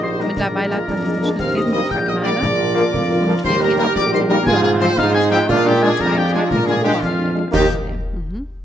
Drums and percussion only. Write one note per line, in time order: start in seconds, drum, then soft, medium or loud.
0.20 snare medium
0.37 concert bass drum loud
0.37 snare medium
0.71 snare medium
0.88 concert bass drum medium
0.88 snare medium
1.39 concert bass drum loud
1.39 snare medium
1.39 crash soft
1.91 concert bass drum medium
1.91 snare medium
2.25 snare medium
2.43 concert bass drum loud
2.43 snare loud
2.77 snare medium
2.94 concert bass drum medium
2.94 snare medium
3.44 concert bass drum loud
3.44 snare medium
3.44 crash soft
3.96 concert bass drum medium
3.96 snare medium
4.29 snare medium
4.47 concert bass drum loud
4.47 snare loud
4.80 snare medium
4.98 concert bass drum loud
4.98 snare medium
5.49 concert bass drum loud
5.49 snare medium
5.49 crash soft
6.00 concert bass drum medium
6.00 snare medium
6.34 snare medium
6.51 concert bass drum loud
6.51 snare medium
7.02 concert bass drum medium
7.02 snare medium
7.53 concert bass drum loud
7.53 snare loud
7.53 crash loud